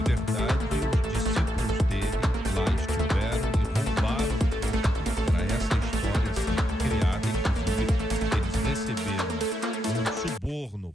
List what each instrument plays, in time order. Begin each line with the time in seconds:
Already playing: synth drone A3 A4
0.06 analog synth lead G4, kick, closed hi-hat
0.17 analog synth bass A1, analog synth lead A3, closed hi-hat
0.28 analog synth bass A2, synth arpeggio sound A3, analog synth lead A3, open hi-hat
0.38 analog synth bass A1, synth arpeggio sound A3, analog synth lead G4, closed hi-hat
0.49 analog synth lead A3, synth arpeggio sound C#4, kick, clap, closed hi-hat
0.60 analog synth bass A1, analog synth lead A3, synth arpeggio sound A#3, closed hi-hat
0.71 analog synth bass A1, synth arpeggio sound A3, analog synth lead G4, open hi-hat
0.82 analog synth bass A#1, analog synth lead A3, synth arpeggio sound E4, closed hi-hat
0.93 analog synth lead A3, synth arpeggio sound A#3, kick, closed hi-hat
1.04 analog synth bass A1, synth arpeggio sound A3, analog synth lead A4, closed hi-hat
1.15 analog synth bass A1, analog synth lead A3, synth arpeggio sound A#3, open hi-hat
1.20 closed hi-hat
1.25 analog synth bass A1, synth arpeggio sound A3, analog synth lead A3, closed hi-hat
1.36 synth arpeggio sound C#4, analog synth lead G4, kick, clap, closed hi-hat
1.47 analog synth bass A1, analog synth lead A3, synth arpeggio sound A4, closed hi-hat
1.58 analog synth bass A1, analog synth lead A3, synth arpeggio sound A#3, open hi-hat
1.69 analog synth bass A1, synth arpeggio sound A4, analog synth lead A4, closed hi-hat
1.80 analog synth lead A3, kick, closed hi-hat
1.91 analog synth bass G1, analog synth lead A3, closed hi-hat
2.02 analog synth bass G1, synth arpeggio sound A3, analog synth lead A4, open hi-hat
2.12 analog synth bass G1, synth arpeggio sound A3, analog synth lead A3, closed hi-hat
2.23 synth arpeggio sound C#4, analog synth lead A4, kick, clap, closed hi-hat
2.34 analog synth bass A1, analog synth lead A3, synth arpeggio sound A#3, closed hi-hat
2.45 analog synth bass A1, synth arpeggio sound A3, analog synth lead G4, open hi-hat
2.56 analog synth bass A1, analog synth lead A3, synth arpeggio sound E4, closed hi-hat
2.67 synth arpeggio sound A#3, analog synth lead G4, kick, clap, closed hi-hat
2.78 analog synth bass D2, synth arpeggio sound A3, analog synth lead A3, closed hi-hat
2.88 analog synth bass D2, synth arpeggio sound A#3, analog synth lead A4, open hi-hat
2.94 closed hi-hat
2.99 analog synth bass D2, synth arpeggio sound A3, analog synth lead A3, closed hi-hat
3.10 synth arpeggio sound C#4, analog synth lead A4, kick, clap, closed hi-hat
3.21 analog synth bass A1, analog synth lead A3, synth arpeggio sound A4, closed hi-hat
3.32 analog synth bass A1, analog synth lead A3, synth arpeggio sound A#3, open hi-hat
3.43 analog synth bass A1, analog synth lead A3, synth arpeggio sound A4, closed hi-hat
3.54 analog synth lead A4, synth drone C#5, kick, closed hi-hat
3.65 analog synth bass A1, analog synth lead A3, closed hi-hat
3.75 analog synth bass A2, synth arpeggio sound A3, analog synth lead A3, open hi-hat, ride
3.86 analog synth bass A1, synth arpeggio sound A3, analog synth lead A4, closed hi-hat
3.97 analog synth lead A3, synth arpeggio sound C#4, kick, clap, closed hi-hat
4.08 analog synth bass A1, analog synth lead A3, synth arpeggio sound A#3, closed hi-hat
4.19 analog synth bass A1, synth arpeggio sound A3, analog synth lead A4, open hi-hat, ride
4.30 analog synth bass A#1, analog synth lead A3, synth arpeggio sound E4, closed hi-hat
4.41 analog synth lead A3, synth arpeggio sound A#3, kick, closed hi-hat
4.52 analog synth bass A1, synth arpeggio sound A3, analog synth lead A4, closed hi-hat
4.62 analog synth bass A1, analog synth lead A3, synth arpeggio sound A#3, open hi-hat, ride
4.68 closed hi-hat
4.73 analog synth bass A1, synth arpeggio sound A3, analog synth lead A3, closed hi-hat
4.84 synth arpeggio sound C#4, analog synth lead A4, kick, clap, closed hi-hat
4.95 analog synth bass A1, analog synth lead A3, synth arpeggio sound A4, closed hi-hat
5.06 analog synth bass A1, analog synth lead A3, synth arpeggio sound A#3, open hi-hat, ride
5.17 analog synth bass A1, synth arpeggio sound A4, analog synth lead A4, closed hi-hat
5.28 analog synth lead A3, kick, closed hi-hat
5.39 analog synth bass G1, analog synth lead A3, closed hi-hat
5.49 analog synth bass G1, synth arpeggio sound A3, analog synth lead A#4, open hi-hat, ride
5.60 analog synth bass G1, synth arpeggio sound A3, analog synth lead A3, closed hi-hat
5.71 synth arpeggio sound C#4, analog synth lead A#4, kick, clap, closed hi-hat
5.82 analog synth bass A1, analog synth lead A3, synth arpeggio sound A#3, closed hi-hat
5.93 analog synth bass A1, synth arpeggio sound A3, analog synth lead A4, open hi-hat, ride
6.04 analog synth bass A1, analog synth lead A3, synth arpeggio sound E4, closed hi-hat
6.15 synth arpeggio sound A#3, analog synth lead A4, kick, clap, closed hi-hat
6.25 analog synth bass A1, synth arpeggio sound A3, analog synth lead A3, closed hi-hat
6.36 analog synth bass A1, synth arpeggio sound A#3, analog synth lead G4, open hi-hat, ride
6.42 closed hi-hat
6.47 analog synth bass A1, synth arpeggio sound A3, analog synth lead A3, closed hi-hat
6.58 synth arpeggio sound C#4, analog synth lead A4, kick, clap, closed hi-hat
6.69 analog synth bass C#2, analog synth lead A3, synth arpeggio sound A4, closed hi-hat
6.80 analog synth bass C#2, analog synth lead A3, synth arpeggio sound A#3, open hi-hat, ride
6.91 analog synth bass C#2, analog synth lead A3, synth arpeggio sound A4, closed hi-hat
7.02 analog synth lead A4, kick, closed hi-hat
7.12 analog synth bass A1, analog synth lead A3, closed hi-hat
7.23 analog synth bass A2, synth arpeggio sound A3, analog synth lead A3, open hi-hat, ride
7.34 analog synth bass A1, synth arpeggio sound A3, analog synth lead A4, closed hi-hat
7.45 analog synth lead A3, synth arpeggio sound C#4, kick, clap, closed hi-hat
7.56 analog synth bass A1, analog synth lead A3, synth arpeggio sound A#3, closed hi-hat
7.67 analog synth bass A1, synth arpeggio sound A3, analog synth lead A4, open hi-hat, ride
7.78 analog synth bass A#1, analog synth lead A3, synth arpeggio sound E4, closed hi-hat
7.89 analog synth lead A3, synth arpeggio sound A#3, kick, closed hi-hat
7.99 analog synth bass A1, synth arpeggio sound A3, analog synth lead A4, closed hi-hat
8.10 analog synth bass A1, analog synth lead A3, synth arpeggio sound A#3, open hi-hat, ride
8.16 closed hi-hat
8.21 analog synth bass A1, synth arpeggio sound A3, analog synth lead A3, closed hi-hat
8.32 synth arpeggio sound C#4, analog synth lead A4, kick, clap, closed hi-hat
8.43 analog synth bass A1, analog synth lead A3, synth arpeggio sound A4, closed hi-hat
8.54 analog synth bass A1, analog synth lead A3, synth arpeggio sound A#3, open hi-hat, ride
8.65 analog synth bass A1, synth arpeggio sound A4, analog synth lead A4, closed hi-hat
8.75 analog synth lead A3, closed hi-hat
8.86 analog synth lead A3, closed hi-hat
8.97 synth arpeggio sound A3, analog synth lead A#4, open hi-hat, ride
9.08 synth arpeggio sound A3, analog synth lead A3, closed hi-hat
9.19 synth arpeggio sound C#4, analog synth lead A#4, clap, closed hi-hat
9.30 analog synth lead A3, synth arpeggio sound A#3, closed hi-hat
9.41 synth arpeggio sound A3, analog synth lead A4, open hi-hat, ride
9.52 analog synth lead A3, synth arpeggio sound E4, closed hi-hat
9.62 synth arpeggio sound A#3, analog synth lead F4, clap, closed hi-hat
9.73 synth arpeggio sound A3, analog synth lead A3, closed hi-hat
9.84 synth arpeggio sound A3, analog synth lead E4, open hi-hat, ride
9.90 closed hi-hat
9.95 analog synth lead A3, synth arpeggio sound E4, closed hi-hat
10.06 analog synth lead D4, synth arpeggio sound A4, clap, closed hi-hat
10.17 synth arpeggio sound A3, analog synth lead A3, closed hi-hat
10.28 analog synth lead A3, synth arpeggio sound A#3, open hi-hat, ride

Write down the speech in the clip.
verdade, os discípulos dele lá estiveram e roubaram o corpo dele. Era essa a história a ser criada, inclusive, eles receberam um suborno